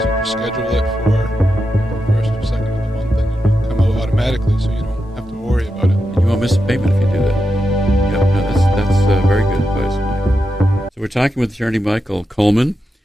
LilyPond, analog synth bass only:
\new Staff \with { instrumentName = "Analog synth bass" } { \clef bass \time 4/4 \key a \mixolydian \tempo 4 = 88 a,,16 r8. cis,16 r16 a,16 r16 g,16 r16 a,8 a,8 a,,16 r16 | r8 cis,16 r16 a,16 r16 g,16 r16 a,8 a,8 a,,16 r8. | cis,16 r16 g,16 r16 fis,16 r16 g,8 g,8 g,,16 r8. cis,16 r16 | g,16 r16 fis,16 r16 g,8 g,8 g,,16 r8. cis,16 r16 g,16 r16 | }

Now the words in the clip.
So just schedule it for, you know, the first or second of the month, and it'll come out automatically, so you don't have to worry about it. And you won't miss a payment if you do that. Yeah. Yep. No, that's that's uh, very good advice, Mike. So we're talking with attorney Michael Coleman,